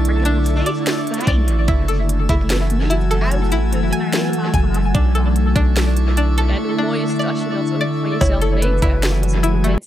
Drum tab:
HH |x--x--x--x--x--xxxx--x--|x--x--x--x--x--x--x--x--|x--x--x--x--x--x--x--x--|x--x--x--x--x--x--x--x--|
SD |------------o-----------|------------o-----------|------------o-----------|------------o-----------|
BD |------------------o-----|o--------o--------------|------------------o-----|o--------o--------------|

HH |------------------------|x--x--x--x--x--x--x--x--|
SD |------------------------|------------o-----------|
BD |------------------------|o--------o--------------|